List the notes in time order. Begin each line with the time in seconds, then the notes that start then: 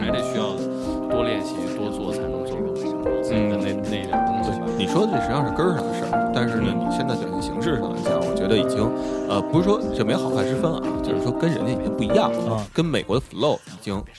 Already playing: A#2 F3 A#3 D4 F4 C5 D5
0.08 C3 D#5
0.35 G3
0.59 C4
0.85 D#4
1.10 G4 D#5
1.34 D#4
1.58 C4
1.83 G3
2.08 C3
2.33 C4
2.59 G3
2.83 D#4
3.06 G4 C5
3.33 D#4
3.59 C4
3.87 G3
4.13 A#2 G5
4.39 F3
4.66 A#3
4.89 D4
5.13 A#3 F5
5.39 D4
5.64 A#3
5.89 F3
6.13 A#2 F5
6.38 A#3
6.61 F3
6.86 D4
7.10 A#3
7.33 D4
7.56 A#3
7.82 F3
8.06 C3 D5
8.33 G3
8.57 C4 D#5
8.82 D#4
9.09 G4
9.33 D#4
9.58 C4
9.82 G3
10.07 C3
10.32 C4
10.58 G3
10.83 D#4
11.07 G4
11.34 D#4
11.60 C4
11.85 G3
12.10 A#2 D5
12.37 F3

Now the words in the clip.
还得需要多练习、多做，才能做出自己的那、那一点东西对吧。你说的这实际上是根儿上的事儿，但是呢，嗯。你现在表现形式上来讲，我觉得已经，呃，不是说这没好坏之分啊，就是说跟人家已经不一样了，啊跟美国的 flow 已经